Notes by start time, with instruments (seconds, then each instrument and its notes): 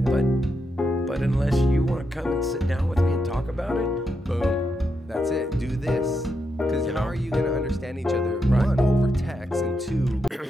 0.06 upright bass C2, upright piano C4 F4 G4
0.43 upright bass F2
0.78 upright piano C4 F4 G#4
1.16 upright bass C2
1.33 upright bass C2
1.51 upright bass C2, upright piano C4 F4 G#4
1.88 upright bass A#1
2.24 upright piano C#4 F4 A#4
2.61 upright bass F2
2.79 upright bass F2
2.96 upright bass F2, upright piano C#4 F4 A#4
3.33 upright bass A#1
3.69 upright piano C#4 F4 A#4
4.07 upright bass F2
4.26 upright bass F2
4.40 upright bass F2, upright piano C#4 F4 C#5
4.80 upright bass D#2
5.14 upright piano D#4 G4 A#4
5.52 upright bass A#1
5.69 upright bass A#1
5.87 upright bass A#1, upright piano D#4 G4 A#4
6.25 upright bass D#2
6.59 upright piano D#4 G4 A#4
6.97 upright bass A#1
7.16 upright bass A#1
7.32 upright bass A#1, upright piano D#4 G4 A#4
7.69 upright bass F2
8.05 upright piano F4 G#4 C5
8.42 upright bass C2
8.60 upright bass C2
8.77 upright bass C2, upright piano F4 G#4 D#5
9.14 upright bass F2
9.51 upright piano F4 G#4 C5
9.88 upright bass C2
10.07 upright bass C2
10.24 upright bass C2, upright piano F4 G#4 C5